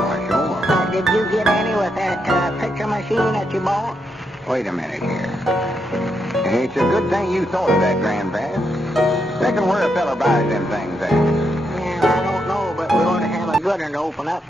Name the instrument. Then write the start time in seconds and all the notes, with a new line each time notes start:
upright piano
Already playing: B1 F#3 B3 A4 D5 B5 D6
0.31 E5 E6
0.63 G#6
0.69 A1 F#3 C#4 A4 F#5 C#6 F#6
1.07 A5 A6
1.45 B1 F#3 D4 F#4 G#5 D6 G#6
2.08 F#5 F#6
2.28 C#2 C#3 C#4 B4 F5 C#6 F6
3.16 F#2 C#3 C#4 A4 F#5 C#6 F#6
5.01 F#1 F#2
5.46 A#4 C#5 F#5
5.92 F#3 A#3 C#4
6.34 C#5
6.79 F1 F2 G#3 C#4 F4 G#4 B4
7.67 F#1 F#2 F#3 A#3 C#4 F#4 A#4
8.56 D#1 D#2
8.96 F#4 A#4 D#5
9.40 F#3 A#3 D#4
9.82 B4
10.24 D1 D2 G#3 A#3 D4 F4 A#4
11.09 D#1 D#2 F#3 A#3 D#4 G#4
12.02 F#1 F#2 A4 C#5 F#5
12.90 F#3 A3 C#4 G#5
13.54 A5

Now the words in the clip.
Why, sure. Uh, did you get any with that uh, picture machine that you bought? Wait a minute here. It's a good thing you thought of that, Grandpa. Reckon where a feller buys them things at. Yeah, I don't know, but we ought to have a good one to open up